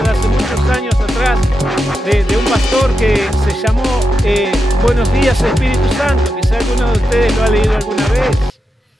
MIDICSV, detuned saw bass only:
0, 0, Header, 1, 2, 480
1, 0, Start_track
1, 0, Key_signature, 3, "minor"
1, 0, Tempo, 344828
1, 72, Time_signature, 4, 2, 24, 8
1, 11831, End_track
2, 0, Start_track
2, 0, Title_t, "Detuned saw bass"
2, 0, Program_c, 0, 39
2, 72, Note_on_c, 0, 30, 98
2, 533, Note_off_c, 0, 30, 0
2, 792, Note_on_c, 0, 37, 97
2, 1013, Note_off_c, 0, 37, 0
2, 1512, Note_on_c, 0, 30, 100
2, 2213, Note_off_c, 0, 30, 0
2, 3912, Note_on_c, 0, 30, 99
2, 4373, Note_off_c, 0, 30, 0
2, 4632, Note_on_c, 0, 37, 99
2, 4853, Note_off_c, 0, 37, 0
2, 5352, Note_on_c, 0, 30, 96
2, 6053, Note_off_c, 0, 30, 0
2, 6312, Note_on_c, 0, 30, 99
2, 7013, Note_off_c, 0, 30, 0
2, 7032, Note_on_c, 0, 30, 97
2, 7493, Note_off_c, 0, 30, 0
2, 7752, Note_on_c, 0, 30, 104
2, 8213, Note_off_c, 0, 30, 0
2, 8472, Note_on_c, 0, 37, 94
2, 8693, Note_off_c, 0, 37, 0
2, 9192, Note_on_c, 0, 30, 96
2, 9893, Note_off_c, 0, 30, 0
2, 9912, Note_on_c, 0, 30, 94
2, 10613, Note_off_c, 0, 30, 0
2, 11592, Note_on_c, 0, 30, 96
2, 11831, Note_off_c, 0, 30, 0
2, 11831, End_track
0, 0, End_of_file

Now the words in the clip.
de hace muchos años atrás de, un pastor que se llamó eh, Buenos días Espíritu Santo. Quizá alguno de ustedes lo ha leído alguna vez.